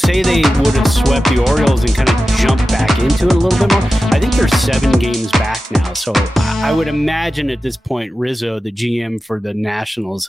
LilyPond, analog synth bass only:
\new Staff \with { instrumentName = "Analog synth bass" } { \clef bass \time 4/4 \key c \major \tempo 4 = 147 r16 a,,16 a,,16 a,,16 r16 a,,16 a,,16 a,,16 r16 a,,16 a,,16 a,,16 r16 a,,16 a,,16 a,,16 | r16 a,,16 a,,16 a,,16 r16 a,,16 a,,16 a,,16 r16 a,,16 a,,16 a,,16 r16 a,,16 a,,16 a,,16 | r16 a,,16 a,,16 a,,16 r16 a,,16 a,,16 a,,16 r16 a,,16 a,,16 a,,16 r16 a,,16 a,,16 a,,16 | r2. r8 a,,8~ |
a,,2. r4 | r1 | }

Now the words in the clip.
say they would have swept the Orioles and kind of jumped back into it a little bit more, I think they're seven games back now. So I, I would imagine at this point, Rizzo, the GM for the Nationals,